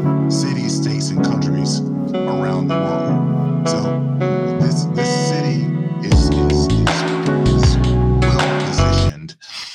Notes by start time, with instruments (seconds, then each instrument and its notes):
Already playing: ambient pad D3 E4 F#4
0.03 synth keys D3 F#3 A3 C#4 E4, ambient pad C#4
1.17 synth keys D3 F#3 G#3 B3 C#4, ambient pad B3 G#4
2.14 tenor saxophone F#3
2.70 tenor saxophone E3
3.07 synth keys C#3 E3 G#3 A3 B3, ambient pad C#3
3.65 tenor saxophone E3
3.83 tenor saxophone E3
4.21 tenor saxophone F#3
4.59 synth keys D3 E3 F#3 A3 B3, ambient pad D3 E4 F#4
4.97 tenor saxophone B3
6.10 fingered electric bass D2, synth keys E3 A3 C#4 D4 F#4, ambient pad F#4 E5 C#6, kick, closed hi-hat, tambourine
6.32 closed hi-hat, tambourine
6.50 closed hi-hat
6.70 fingered electric bass A1, closed hi-hat, tambourine
6.88 clap, closed hi-hat, tambourine
7.08 closed hi-hat, tambourine
7.25 synth keys D3 G#3 B3 C#4 F#4, ambient pad G#5, closed hi-hat
7.46 fingered electric bass B1, closed hi-hat, tambourine
7.64 kick, clap, closed hi-hat, tambourine
7.84 closed hi-hat, tambourine
8.22 tenor saxophone F#3, closed hi-hat, tambourine
8.40 clap, closed hi-hat, tambourine
8.60 closed hi-hat, tambourine
8.78 fingered electric bass F#1, tenor saxophone E3, closed hi-hat
8.98 closed hi-hat, tambourine